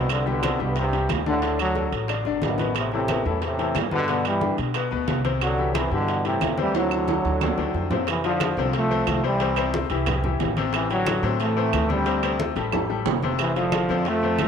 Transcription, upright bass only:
0.00 0.54 C2 medium
0.60 1.06 C2 medium
1.09 1.87 D2 medium
1.92 2.23 A1 medium
2.26 2.41 G1 medium
2.42 3.20 A1 medium
3.25 3.72 E2 medium
3.75 4.53 G2 medium
4.58 4.89 B2 medium
4.92 5.07 D2 medium
5.08 5.86 C2 medium
5.91 6.38 G2 medium
6.41 7.19 D2 medium
7.25 7.56 D2 medium
7.57 7.73 D2 medium
7.74 8.52 F2 medium
8.57 9.04 C2 medium
9.07 9.85 C2 medium
9.90 10.37 C2 medium
10.40 11.18 A1 medium
11.23 11.69 A2 loud
11.73 12.50 D2 medium
12.56 13.02 A1 medium
13.06 13.83 F1 medium
13.89 14.35 F2 medium
14.39 14.47 G2 medium

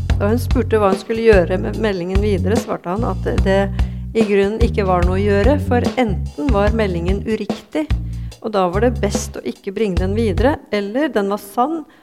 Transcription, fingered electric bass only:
0.10 0.81 F#1 loud
1.16 muted fingered electric bass stroke soft
1.33 1.88 A#1 medium
2.16 2.34 F#1 medium
2.39 2.54 F#2 medium
2.98 3.33 A#1 medium
3.38 4.09 B1 loud
4.43 muted fingered electric bass stroke soft
4.61 5.05 D#2 medium
5.03 5.39 F#1 loud
5.44 5.63 F#2 medium
5.67 5.83 F#2 medium
5.86 muted fingered electric bass stroke soft
6.08 6.24 C#2 medium
6.49 6.65 D2 medium
6.67 7.22 D#2 medium
7.31 muted fingered electric bass stroke soft
7.91 8.26 A#1 medium
8.74 9.29 C#2 medium
9.97 10.52 F#1 medium

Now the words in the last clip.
Da hun spurte hva hun skulle gjøre med meldingen videre, svarte han at det i grunnen ikke var noe å gjøre, for enten var meldingen uriktig, og da var det best å ikke bringe den videre, eller den var sann,